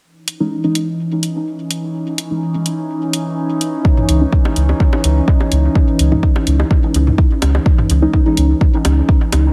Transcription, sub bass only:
X:1
M:4/4
L:1/8
Q:"Swing 16ths" 1/4=126
K:C#m
V:1 name="Sub bass" clef=bass
z8 | z8 | z C,, z C,, z C,, z C,, | z C,, z C,, z C,, z C,, |
z C,, z C,, z C,, z C,, |]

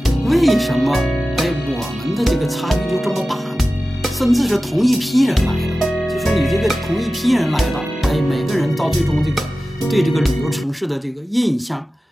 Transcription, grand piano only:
X:1
M:6/8
L:1/8
Q:3/8=45
K:F#mix
V:1 name="Grand piano"
z [Fd] [Ec]3 [DB] | [Fd]4 z2 | z [Fd] [Ec]3 [DB] | [Fc]4 z2 |]
V:2 name="Grand piano" clef=bass
[D,B,C] z4 [D,B,C] | [D,G,A,]6 | [E,F,G,]3 z2 [E,F,G,] | [C,F,A,] z3 [C,F,A,] z |]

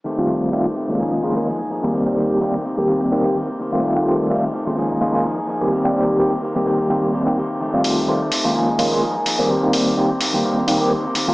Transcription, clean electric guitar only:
X:1
M:4/4
L:1/16
Q:"Swing 16ths" 1/4=127
K:Fmix
V:1 name="Clean electric guitar"
[E,A,CG]2 [E,A,CG]2 [E,A,CG]2 [E,A,CG] [A,CG] [F,B,E_A] [B,EA] [F,B,EA] [B,EA] [F,B,EA] [B,EA] [F,B,EA]2 | [E,B,CG]2 [E,B,CG]2 [E,B,CG]2 [E,B,CG] [B,CG] [E,B,CG] [B,CG] [E,B,CG] [B,CG] [E,B,CG] [B,CG] [E,B,CG]2 | [E,A,CG]2 [E,A,CG]2 [E,A,CG]2 [E,A,CG] [A,CG] [F,B,E_A] [B,EA] [F,B,EA] [B,EA] [F,B,EA] [B,EA] [F,B,EA]2 | [E,B,CG]2 [E,B,CG]2 [E,B,CG] [B,CG] [E,B,CG] [B,CG] [E,B,CG] [B,CG] [E,B,CG] [B,CG] [E,B,CG] [B,CG] [E,B,CG]2 |
[E,A,CG]2 [E,A,CG]2 [E,A,CG]2 [E,A,CG] [A,CG] [F,B,E_A] [B,EA] [F,B,EA] [B,EA] [F,B,EA] [B,EA] [F,B,EA]2 | [E,B,CG]2 [E,B,CG]2 [E,B,CG] [B,CG] [E,B,CG] [B,CG] [E,B,CG] [B,CG] [E,B,CG] [B,CG] [E,B,CG] [B,CG] [E,B,CG]2 |]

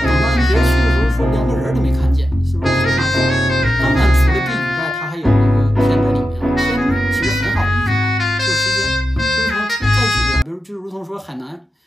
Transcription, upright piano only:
X:1
M:4/4
L:1/16
Q:"Swing 16ths" 1/4=92
K:Db
V:1 name="Upright piano"
[C,F,B,EA]2 z [C,F,B,EF]3 z [C,F,B,EA]4- [C,F,B,EA] z4 | [C,F,B,EA]2 z [C,F,B,EA]3 z [C,F,B,EA]4- [C,F,B,EA] z4 | [D,G,=B,=E^G]2 z [D,_G,B,E=B]3 z [D,G,B,E^G]4- [D,_G,B,E^G] z4 | z16 |]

